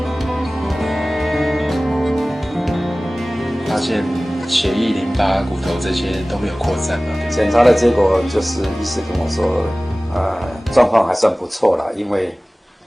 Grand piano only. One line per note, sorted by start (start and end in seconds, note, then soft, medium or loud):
0.00 0.17 D#3 medium
0.00 0.69 G3 medium
0.00 0.70 C4 medium
0.00 0.70 D#4 medium
0.00 0.70 G4 medium
0.00 1.69 C5 medium
0.69 1.64 G3 medium
0.69 1.64 C4 medium
0.69 1.64 D#4 medium
0.69 1.64 G4 medium
0.69 1.64 A#4 medium
1.68 2.62 G3 medium
1.68 2.62 C4 medium
1.68 2.62 D#4 medium
1.68 2.62 G4 medium
1.68 2.62 C5 medium
2.66 3.61 G#3 medium
2.66 3.61 C4 medium
2.66 3.61 F4 medium
2.66 3.61 G#4 medium
2.66 3.61 C5 medium
3.66 4.60 G#3 medium
3.66 4.60 C4 medium
3.66 4.60 F4 medium
3.66 4.60 G#4 medium
3.66 4.60 D#5 medium
4.64 5.59 G#3 medium
4.64 5.59 C4 medium
4.64 5.59 F4 medium
4.64 5.59 G#4 medium
4.64 5.59 D#5 medium
5.64 6.59 G#3 medium
5.64 6.59 C4 medium
5.64 6.59 F4 medium
5.64 6.59 G#4 medium
5.64 6.59 D#5 medium
6.63 8.09 D#3 medium
6.63 7.58 A#3 medium
6.63 7.58 D#4 medium
6.63 7.59 F4 medium
6.63 7.59 G4 medium
6.63 7.59 A#4 medium
7.63 8.59 A#3 medium
7.63 8.59 D#4 medium
7.63 8.59 F4 medium
7.63 8.59 G4 medium
7.63 8.59 C5 medium
8.63 9.60 A#3 medium
8.63 9.60 D#4 medium
8.63 9.60 F4 medium
8.63 9.60 G4 medium
8.63 9.60 C#5 medium
9.64 10.61 A#3 medium
9.64 10.61 D#4 medium
9.64 10.61 F4 medium
9.64 10.61 G4 medium
9.64 10.61 A#4 medium
10.66 10.89 G#3 medium
10.66 10.89 C4 medium
10.66 10.89 F4 medium
10.66 10.89 G#4 medium
10.66 10.89 C5 medium